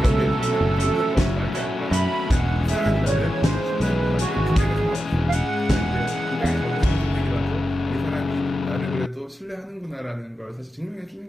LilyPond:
<<
  \new Staff \with { instrumentName = "Accordion" } { \time 6/8 \key fis \minor \tempo 4. = 53 a'4. r4 <ais'' b''>8 | fis''8 e''8 cis''8 bis'8 b'8 fis'8 | gis'8 r8 <eis'' fis''>4. <eis'' fis''>8 | r2. | }
  \new Staff \with { instrumentName = "Clean electric guitar" } { \time 6/8 \key fis \minor <fis cis' e' a'>8 <fis cis' e' a'>8 <fis cis' e' a'>8 <fis cis' e' a'>8 <fis cis' e' a'>8 <fis cis' e' a'>8 | r2. | r2. | r2. | }
  \new Staff \with { instrumentName = "Distorted electric guitar" } { \time 6/8 \key fis \minor <fis a cis' fis'>8 <a cis' fis'>4 <fis a cis' fis'>8 <fis a cis' fis'>8 <a cis' fis'>8 | <e gis cis' gis'>8 <gis cis' gis'>4 <e gis cis' gis'>8 <e gis cis' gis'>8 <gis cis' gis'>8 | <e gis cis' gis'>8 <gis cis' gis'>4 <e gis cis' gis'>8 <e gis cis' gis'>8 <gis cis' gis'>8 | <fis, cis fis a cis' fis'>2. | }
  \new Staff \with { instrumentName = "Picked electric bass" } { \clef bass \time 6/8 \key fis \minor cis,8 r16 fis,,8 r16 fis,,8 r8 fis,16 r16 | e,,8. gis,,8. gis,,16 r16 b,,8. gis,,16 | gis,,8 r16 e,,8 r16 e,,8 r8 e,16 r16 | fis,,2. | }
  \new DrumStaff \with { instrumentName = "Drums" } \drummode { \time 6/8 <hh bd>8 hh8 hh8 <hh bd sn>8 hh8 hh8 | <hh bd>8 hh8 hh8 <hh sn>8 hh8 hh8 | <hh bd>8 hh8 hh8 <hh bd sn>8 hh8 hh8 | <cymc bd>4. r4. | }
>>